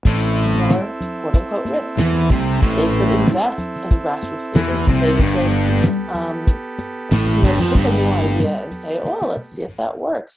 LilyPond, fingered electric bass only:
\new Staff \with { instrumentName = "Fingered electric bass" } { \clef bass \time 4/4 \key a \minor \tempo 4 = 94 a,,4 r2 e,8 c,8 | a,,4 r2 e,8 c,8 | g,,4 r2 a,,8 g,,16 f,16 | g,,4 r2 a,,8 g,,16 f,16 | }